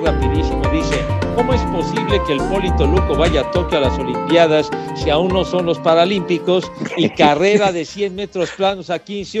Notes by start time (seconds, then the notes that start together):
Already playing: D3
0.05 C2 E3 A#3 C4 D4 E4 G4 A#4 D5, finger snap, cross-stick, shaker
0.22 mid tom, high agogo, shaker
0.35 A1 E3 C4 D4 A#4, kick, shaker
0.51 E4 C5, shaker
0.64 D5, finger snap, kick, cross-stick, high agogo, shaker
0.80 G1 E3 C4 D4 G4 A#4 E5, shaker
0.92 finger snap, cross-stick, clap, shaker
1.09 F4 D5, mid tom, high agogo, shaker
1.22 D1 F3 A3 C4 D4 F4 A4 C5, finger snap, cross-stick, shaker
1.38 A4, shaker
1.51 F3 A3 C4 D4 F4 A4, kick, high agogo, shaker
1.67 shaker
1.80 C4 A4, shaker
1.96 A4, finger snap, cross-stick, high agogo, shaker
2.09 F4 C5, kick, shaker
2.26 shaker
2.38 E1 D3 E3 G3 A#3 D4 E4 G4 A#4, open hi-hat, shaker
2.55 high agogo, shaker
2.67 D2 E3 A#3 D4 G4, shaker
2.84 C4 A4, shaker
2.97 D5, finger snap, kick, cross-stick, high agogo, shaker
3.13 A#1 E3 A#3 D4 G4, shaker
3.26 finger snap, kick, cross-stick, clap, shaker
3.43 high agogo, shaker
3.55 D4 A#4, finger snap, kick, cross-stick, shaker
3.71 A4, shaker
3.84 F3 C4 D4 F4 A4 D5, kick, high agogo, shaker
4.00 shaker
4.14 E4 A4 C5, shaker
4.29 E4 C5, finger snap, cross-stick, high agogo, shaker
4.43 shaker
4.59 shaker
4.72 D3 E3 A#3 C4 D4 E4 G4 A#4, finger snap, cross-stick, shaker
4.88 high agogo, shaker
5.01 E3 C4 D4 E4 A#4 C5, kick, shaker
5.17 shaker
5.30 E4 C5 D5, finger snap, kick, cross-stick, high agogo, shaker
5.46 E3 C4 D4 A#4, shaker
5.59 D4 A#4, finger snap, cross-stick, shaker
5.76 high agogo, shaker
5.88 F3 A3 C4 D4 F4 A4, finger snap, cross-stick, shaker
6.04 C4 A4, shaker
6.17 F3 C4 D4 F4 A4 D5, high agogo, shaker
6.33 shaker
6.47 E4 C5, shaker
6.62 E4 C5, finger snap, cross-stick, high agogo, shaker
6.76 shaker
6.92 shaker
7.05 D3 E3 G3 A#3 D4 E4 G4 A#4, shaker
7.21 D5, high agogo, shaker
7.34 E3 A#3 D4 E4 G4 C5, shaker
7.50 shaker
7.63 E4 C5, finger snap, cross-stick, high agogo, shaker
7.79 E3 A#3 D4 G4, shaker
7.92 D4 A#4, finger snap, cross-stick, shaker
8.09 high agogo, shaker
8.21 C4 A4, finger snap, cross-stick, shaker
8.37 A#3 G4, shaker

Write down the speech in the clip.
rapidísimo, dice, ¿cómo es posible que el Polito Luco vaya a Tokio a las Olimpiadas si aún no son los Paralímpicos y carrera de 100 metros planos a 15